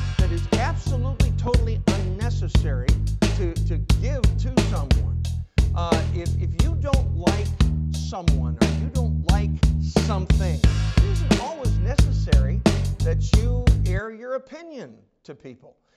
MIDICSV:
0, 0, Header, 1, 3, 480
1, 0, Start_track
1, 0, Key_signature, 5, "minor"
1, 0, Tempo, 674157
1, 1815, Time_signature, 4, 2, 24, 8
1, 9967, End_track
2, 0, Start_track
2, 0, Title_t, "Fingered electric bass"
2, 0, Program_c, 0, 33
2, 134, Note_on_c, 0, 30, 89
2, 307, Note_off_c, 0, 30, 0
2, 374, Note_on_c, 0, 30, 86
2, 547, Note_off_c, 0, 30, 0
2, 614, Note_on_c, 0, 30, 91
2, 787, Note_off_c, 0, 30, 0
2, 856, Note_on_c, 0, 30, 89
2, 1029, Note_off_c, 0, 30, 0
2, 1098, Note_on_c, 0, 30, 88
2, 1270, Note_off_c, 0, 30, 0
2, 1334, Note_on_c, 0, 30, 89
2, 1507, Note_off_c, 0, 30, 0
2, 1574, Note_on_c, 0, 30, 91
2, 1747, Note_off_c, 0, 30, 0
2, 1815, Note_on_c, 0, 32, 93
2, 1988, Note_off_c, 0, 32, 0
2, 2054, Note_on_c, 0, 32, 97
2, 2227, Note_off_c, 0, 32, 0
2, 2294, Note_on_c, 0, 32, 90
2, 2467, Note_off_c, 0, 32, 0
2, 2536, Note_on_c, 0, 32, 80
2, 2708, Note_off_c, 0, 32, 0
2, 2777, Note_on_c, 0, 32, 94
2, 2949, Note_off_c, 0, 32, 0
2, 3018, Note_on_c, 0, 32, 88
2, 3190, Note_off_c, 0, 32, 0
2, 3256, Note_on_c, 0, 32, 98
2, 3428, Note_off_c, 0, 32, 0
2, 3496, Note_on_c, 0, 28, 95
2, 3841, Note_off_c, 0, 28, 0
2, 3975, Note_on_c, 0, 28, 95
2, 4148, Note_off_c, 0, 28, 0
2, 4215, Note_on_c, 0, 28, 95
2, 4388, Note_off_c, 0, 28, 0
2, 4454, Note_on_c, 0, 28, 93
2, 4628, Note_off_c, 0, 28, 0
2, 4696, Note_on_c, 0, 28, 101
2, 4868, Note_off_c, 0, 28, 0
2, 4937, Note_on_c, 0, 28, 94
2, 5109, Note_off_c, 0, 28, 0
2, 5175, Note_on_c, 0, 28, 100
2, 5348, Note_off_c, 0, 28, 0
2, 5416, Note_on_c, 0, 39, 97
2, 5761, Note_off_c, 0, 39, 0
2, 5894, Note_on_c, 0, 39, 102
2, 6067, Note_off_c, 0, 39, 0
2, 6135, Note_on_c, 0, 39, 94
2, 6308, Note_off_c, 0, 39, 0
2, 6374, Note_on_c, 0, 39, 92
2, 6547, Note_off_c, 0, 39, 0
2, 6615, Note_on_c, 0, 39, 100
2, 6788, Note_off_c, 0, 39, 0
2, 6857, Note_on_c, 0, 39, 92
2, 7029, Note_off_c, 0, 39, 0
2, 7094, Note_on_c, 0, 39, 105
2, 7267, Note_off_c, 0, 39, 0
2, 7334, Note_on_c, 0, 39, 93
2, 7507, Note_off_c, 0, 39, 0
2, 7574, Note_on_c, 0, 32, 104
2, 7747, Note_off_c, 0, 32, 0
2, 7814, Note_on_c, 0, 32, 87
2, 8082, Note_off_c, 0, 32, 0
2, 8294, Note_on_c, 0, 32, 89
2, 8467, Note_off_c, 0, 32, 0
2, 8536, Note_on_c, 0, 32, 96
2, 8708, Note_off_c, 0, 32, 0
2, 8777, Note_on_c, 0, 35, 87
2, 8949, Note_off_c, 0, 35, 0
2, 9016, Note_on_c, 0, 30, 92
2, 9188, Note_off_c, 0, 30, 0
2, 9256, Note_on_c, 0, 31, 90
2, 9428, Note_off_c, 0, 31, 0
2, 9495, Note_on_c, 0, 32, 104
2, 9668, Note_off_c, 0, 32, 0
2, 9734, Note_on_c, 0, 32, 96
2, 9967, Note_off_c, 0, 32, 0
2, 9967, End_track
3, 0, Start_track
3, 0, Title_t, "Drums"
3, 134, Note_on_c, 9, 36, 75
3, 136, Note_on_c, 9, 42, 71
3, 205, Note_off_c, 9, 36, 0
3, 207, Note_off_c, 9, 42, 0
3, 266, Note_on_c, 9, 42, 54
3, 337, Note_off_c, 9, 42, 0
3, 374, Note_on_c, 9, 38, 97
3, 374, Note_on_c, 9, 42, 74
3, 445, Note_off_c, 9, 38, 0
3, 445, Note_off_c, 9, 42, 0
3, 616, Note_on_c, 9, 42, 63
3, 687, Note_off_c, 9, 42, 0
3, 854, Note_on_c, 9, 42, 99
3, 856, Note_on_c, 9, 36, 76
3, 925, Note_off_c, 9, 42, 0
3, 928, Note_off_c, 9, 36, 0
3, 1096, Note_on_c, 9, 42, 64
3, 1097, Note_on_c, 9, 36, 82
3, 1167, Note_off_c, 9, 42, 0
3, 1168, Note_off_c, 9, 36, 0
3, 1335, Note_on_c, 9, 38, 110
3, 1337, Note_on_c, 9, 42, 83
3, 1407, Note_off_c, 9, 38, 0
3, 1408, Note_off_c, 9, 42, 0
3, 1575, Note_on_c, 9, 42, 67
3, 1646, Note_off_c, 9, 42, 0
3, 1815, Note_on_c, 9, 36, 94
3, 1815, Note_on_c, 9, 42, 78
3, 1886, Note_off_c, 9, 36, 0
3, 1886, Note_off_c, 9, 42, 0
3, 2054, Note_on_c, 9, 36, 77
3, 2056, Note_on_c, 9, 42, 70
3, 2125, Note_off_c, 9, 36, 0
3, 2127, Note_off_c, 9, 42, 0
3, 2186, Note_on_c, 9, 42, 53
3, 2257, Note_off_c, 9, 42, 0
3, 2294, Note_on_c, 9, 38, 92
3, 2294, Note_on_c, 9, 42, 73
3, 2365, Note_off_c, 9, 38, 0
3, 2365, Note_off_c, 9, 42, 0
3, 2536, Note_on_c, 9, 42, 67
3, 2607, Note_off_c, 9, 42, 0
3, 2773, Note_on_c, 9, 42, 94
3, 2776, Note_on_c, 9, 36, 80
3, 2845, Note_off_c, 9, 42, 0
3, 2848, Note_off_c, 9, 36, 0
3, 3016, Note_on_c, 9, 42, 66
3, 3018, Note_on_c, 9, 36, 85
3, 3088, Note_off_c, 9, 42, 0
3, 3089, Note_off_c, 9, 36, 0
3, 3257, Note_on_c, 9, 38, 113
3, 3258, Note_on_c, 9, 42, 85
3, 3328, Note_off_c, 9, 38, 0
3, 3329, Note_off_c, 9, 42, 0
3, 3388, Note_on_c, 9, 42, 51
3, 3460, Note_off_c, 9, 42, 0
3, 3496, Note_on_c, 9, 36, 99
3, 3496, Note_on_c, 9, 42, 72
3, 3567, Note_off_c, 9, 36, 0
3, 3567, Note_off_c, 9, 42, 0
3, 3737, Note_on_c, 9, 42, 78
3, 3808, Note_off_c, 9, 42, 0
3, 3974, Note_on_c, 9, 36, 75
3, 3975, Note_on_c, 9, 42, 73
3, 4046, Note_off_c, 9, 36, 0
3, 4047, Note_off_c, 9, 42, 0
3, 4214, Note_on_c, 9, 42, 73
3, 4215, Note_on_c, 9, 38, 100
3, 4285, Note_off_c, 9, 42, 0
3, 4286, Note_off_c, 9, 38, 0
3, 4455, Note_on_c, 9, 42, 65
3, 4526, Note_off_c, 9, 42, 0
3, 4694, Note_on_c, 9, 42, 95
3, 4696, Note_on_c, 9, 36, 82
3, 4765, Note_off_c, 9, 42, 0
3, 4767, Note_off_c, 9, 36, 0
3, 4937, Note_on_c, 9, 36, 88
3, 4937, Note_on_c, 9, 42, 66
3, 5008, Note_off_c, 9, 36, 0
3, 5008, Note_off_c, 9, 42, 0
3, 5175, Note_on_c, 9, 38, 114
3, 5177, Note_on_c, 9, 42, 85
3, 5246, Note_off_c, 9, 38, 0
3, 5248, Note_off_c, 9, 42, 0
3, 5307, Note_on_c, 9, 42, 52
3, 5378, Note_off_c, 9, 42, 0
3, 5415, Note_on_c, 9, 36, 95
3, 5416, Note_on_c, 9, 42, 68
3, 5486, Note_off_c, 9, 36, 0
3, 5487, Note_off_c, 9, 42, 0
3, 5655, Note_on_c, 9, 42, 82
3, 5726, Note_off_c, 9, 42, 0
3, 5894, Note_on_c, 9, 36, 78
3, 5895, Note_on_c, 9, 42, 75
3, 5965, Note_off_c, 9, 36, 0
3, 5966, Note_off_c, 9, 42, 0
3, 6134, Note_on_c, 9, 38, 101
3, 6134, Note_on_c, 9, 42, 77
3, 6205, Note_off_c, 9, 38, 0
3, 6205, Note_off_c, 9, 42, 0
3, 6375, Note_on_c, 9, 42, 68
3, 6446, Note_off_c, 9, 42, 0
3, 6614, Note_on_c, 9, 42, 100
3, 6616, Note_on_c, 9, 36, 80
3, 6685, Note_off_c, 9, 42, 0
3, 6687, Note_off_c, 9, 36, 0
3, 6856, Note_on_c, 9, 42, 71
3, 6857, Note_on_c, 9, 36, 87
3, 6928, Note_off_c, 9, 36, 0
3, 6928, Note_off_c, 9, 42, 0
3, 7095, Note_on_c, 9, 38, 116
3, 7096, Note_on_c, 9, 42, 83
3, 7166, Note_off_c, 9, 38, 0
3, 7167, Note_off_c, 9, 42, 0
3, 7334, Note_on_c, 9, 36, 85
3, 7334, Note_on_c, 9, 46, 70
3, 7405, Note_off_c, 9, 36, 0
3, 7405, Note_off_c, 9, 46, 0
3, 7574, Note_on_c, 9, 36, 100
3, 7574, Note_on_c, 9, 49, 90
3, 7645, Note_off_c, 9, 36, 0
3, 7645, Note_off_c, 9, 49, 0
3, 7814, Note_on_c, 9, 36, 84
3, 7815, Note_on_c, 9, 42, 82
3, 7885, Note_off_c, 9, 36, 0
3, 7886, Note_off_c, 9, 42, 0
3, 7945, Note_on_c, 9, 42, 55
3, 8016, Note_off_c, 9, 42, 0
3, 8052, Note_on_c, 9, 38, 103
3, 8052, Note_on_c, 9, 42, 75
3, 8123, Note_off_c, 9, 38, 0
3, 8123, Note_off_c, 9, 42, 0
3, 8294, Note_on_c, 9, 42, 64
3, 8365, Note_off_c, 9, 42, 0
3, 8532, Note_on_c, 9, 42, 100
3, 8536, Note_on_c, 9, 36, 90
3, 8603, Note_off_c, 9, 42, 0
3, 8607, Note_off_c, 9, 36, 0
3, 8775, Note_on_c, 9, 42, 72
3, 8777, Note_on_c, 9, 36, 93
3, 8846, Note_off_c, 9, 42, 0
3, 8848, Note_off_c, 9, 36, 0
3, 9014, Note_on_c, 9, 38, 120
3, 9015, Note_on_c, 9, 42, 91
3, 9085, Note_off_c, 9, 38, 0
3, 9086, Note_off_c, 9, 42, 0
3, 9147, Note_on_c, 9, 42, 57
3, 9219, Note_off_c, 9, 42, 0
3, 9255, Note_on_c, 9, 42, 71
3, 9326, Note_off_c, 9, 42, 0
3, 9494, Note_on_c, 9, 42, 87
3, 9495, Note_on_c, 9, 36, 104
3, 9566, Note_off_c, 9, 36, 0
3, 9566, Note_off_c, 9, 42, 0
3, 9734, Note_on_c, 9, 36, 83
3, 9735, Note_on_c, 9, 42, 74
3, 9805, Note_off_c, 9, 36, 0
3, 9806, Note_off_c, 9, 42, 0
3, 9866, Note_on_c, 9, 42, 53
3, 9937, Note_off_c, 9, 42, 0
3, 9967, End_track
0, 0, End_of_file